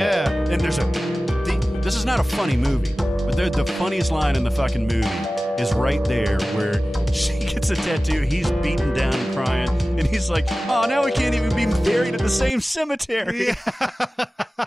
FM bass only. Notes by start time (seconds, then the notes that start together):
0.26 C2
0.81 C2
1.49 A#1
2.65 G#1
2.99 G1
3.54 A#1
4.22 B1
5.72 C2
6.27 C2
6.95 A#1
8.11 G#1
8.44 G1
8.99 A#1
9.68 B1
11.17 C2
11.72 C2
12.40 A#1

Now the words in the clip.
Yeah. and there's a. The, this is not a funny movie, But the the funniest line in the fucking movie is right there where she gets a tattoo. He's beaten down and crying, and he's like, "Oh, now we can't even be buried at the same cemetery." Yeah.